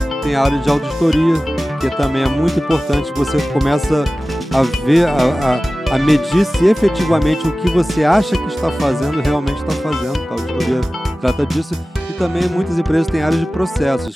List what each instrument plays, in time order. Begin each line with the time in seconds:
Already playing: analog synth pad C3 E3 A3 E4 A4, analog polysynth C4 E4 A4, analog synth lead C5
0.00 kick, closed hi-hat
0.11 clean electric guitar A4
0.22 analog synth bass A1, analog synth lead A4, closed hi-hat
0.45 analog synth bass A1, clean electric guitar B4, kick, closed hi-hat
0.56 analog synth bass A1
0.68 analog synth bass A1, analog synth lead A4, snare, closed hi-hat
0.83 analog synth lead D5
0.90 analog synth bass A1, analog synth lead C5, open hi-hat
1.13 analog synth bass D2, analog synth pad D3 F#3 F#4, analog polysynth D4 F#4 A4, clean electric guitar B4, kick, closed hi-hat
1.35 analog synth bass D2, closed hi-hat
1.47 analog synth bass D2, analog polysynth D4 F#4 A4, clean electric guitar A4
1.58 analog synth bass D2, clean electric guitar F#4, analog synth lead D5, snare, closed hi-hat
1.69 analog synth bass D3
1.81 analog synth bass D2, analog synth lead E5, closed hi-hat
1.92 clean electric guitar A4
2.03 analog synth bass D2, analog polysynth D4 F#4 A4, analog synth lead E5, kick, closed hi-hat
2.26 analog synth bass D2, clean electric guitar B4, analog synth lead D5, kick, closed hi-hat
2.37 analog synth bass D2
2.48 analog synth bass D2, snare, closed hi-hat
2.71 analog synth bass B1, clean electric guitar A4, open hi-hat
2.93 analog synth bass C2, analog synth pad C3 E3 G3 E4 G4, analog polysynth C4 E4 G4, clean electric guitar B4, analog synth lead C5, kick, closed hi-hat
3.16 analog synth bass C2, analog polysynth C4 E4 G4, closed hi-hat
3.27 analog synth bass C2, analog polysynth C4 E4 G4, clean electric guitar A4
3.38 analog synth bass C2, clean electric guitar G4, snare, closed hi-hat
3.50 analog synth bass C3
3.61 analog synth bass C2, kick, closed hi-hat
3.72 clean electric guitar A4
3.83 analog synth bass C2, analog synth lead A4, kick, closed hi-hat
4.06 analog synth bass C2, clean electric guitar B4, kick, closed hi-hat
4.17 analog synth bass C2
4.29 analog synth bass C2, analog synth lead A4, snare
4.40 snare
4.51 analog synth bass C2, analog synth lead B4, snare
4.62 snare
4.74 analog synth bass E1, analog synth pad B2 G3 E4 B4, analog polysynth B3 E4 G4, clean electric guitar B4, kick, closed hi-hat
4.96 analog synth bass E1, analog synth lead A4, closed hi-hat
5.08 analog synth bass E1, analog polysynth B3 E4 G4, clean electric guitar A4
5.19 analog synth bass E1, clean electric guitar G4, analog synth lead D5, snare, closed hi-hat
5.30 analog synth bass E2
5.41 analog synth bass E1, analog synth lead E5, closed hi-hat
5.53 clean electric guitar A4
5.64 analog synth bass E1, analog polysynth B3 E4 F#4, analog synth lead E5, kick, closed hi-hat
5.86 analog synth bass E1, clean electric guitar B4, analog synth lead D5, kick, closed hi-hat
5.98 analog synth bass E1
6.09 analog synth bass E1, snare, closed hi-hat
6.32 analog synth bass G1, clean electric guitar A4, open hi-hat
6.54 analog synth bass A1, analog synth pad C3 E3 A3 A4, analog polysynth C4 E4 A4, clean electric guitar B4, analog synth lead C5, kick, closed hi-hat
6.77 analog synth bass A1, analog polysynth C4 E4 A4, closed hi-hat
6.88 analog synth bass A1, analog polysynth C4 E4 A4, clean electric guitar A4
6.99 analog synth bass A1, clean electric guitar G4, snare, closed hi-hat
7.11 analog synth bass A2
7.22 analog synth bass A1, kick, open hi-hat
7.33 clean electric guitar A4
7.44 analog synth bass A1, analog synth lead A4, closed hi-hat
7.67 analog synth bass A1, clean electric guitar B4, kick, closed hi-hat
7.78 analog synth bass A1
7.89 analog synth bass A1, analog synth lead A4, snare, closed hi-hat
8.12 analog synth bass A1, analog synth lead B4, open hi-hat
8.35 analog synth bass D2, analog synth pad D3 F#3 F#4, analog polysynth D4 F#4 A4, clean electric guitar B4, kick, closed hi-hat
8.57 analog synth bass D2, closed hi-hat
8.68 analog synth bass D2, analog polysynth D4 F#4 B4, clean electric guitar A4
8.80 analog synth bass D2, clean electric guitar F#4, analog synth lead D5, snare, closed hi-hat
8.91 analog synth bass D3
9.02 analog synth bass D2, analog synth lead E5, closed hi-hat
9.14 clean electric guitar A4
9.25 analog synth bass D2, analog polysynth D4 F#4 C5, analog synth lead D5, kick, closed hi-hat
9.47 analog synth bass D2, clean electric guitar B4, analog synth lead C5, kick, closed hi-hat
9.59 analog synth bass D2
9.70 analog synth bass D2, snare, closed hi-hat
9.92 analog synth bass D2, clean electric guitar A4, open hi-hat
10.15 analog synth bass E2, analog synth pad E3 G3 B3 G4 B4, analog polysynth E4 G4 B4, clean electric guitar B4, analog synth lead B4, kick, closed hi-hat
10.37 analog synth bass E2, analog polysynth E4 G4 B4, closed hi-hat
10.46 analog synth bass E2, analog polysynth E4 G4 B4, clean electric guitar A4, analog synth lead C5
10.55 analog synth lead B4
10.60 analog synth bass E2, clean electric guitar G4, snare, closed hi-hat
10.65 analog synth lead A4
10.71 analog synth bass E3, analog synth lead B4
10.83 analog synth bass E2, kick, closed hi-hat
10.94 clean electric guitar A4
11.05 analog synth bass E2, kick, closed hi-hat
11.28 analog synth bass E2, clean electric guitar B4, kick, closed hi-hat
11.39 analog synth bass E2
11.50 analog synth bass E2, snare, closed hi-hat
11.73 analog synth bass E2, closed hi-hat
11.95 analog synth bass E2, analog synth pad E3 G3 B3 E4 B4, analog synth lead G4, kick, crash
12.18 analog synth bass E2, analog synth lead F#4
12.29 analog synth bass E2
12.41 analog synth bass E2, snare
12.52 analog synth bass E3
12.63 analog synth bass E2, analog synth lead G4
12.86 analog synth bass E2, kick
13.08 analog synth bass E2, kick
13.20 analog synth bass E2
13.31 analog synth bass E2, snare
13.53 analog synth bass D2, analog synth lead A4
13.76 analog synth bass E2, analog synth lead B4, kick
13.99 analog synth bass E2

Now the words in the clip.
tem a área de auditoria, que também é muito importante, você começa a ver, a, a, a, medir se efetivamente o que você acha que está fazendo realmente está fazendo. Então, a auditoria trata disso. E também muitas empresas têm áreas de processos,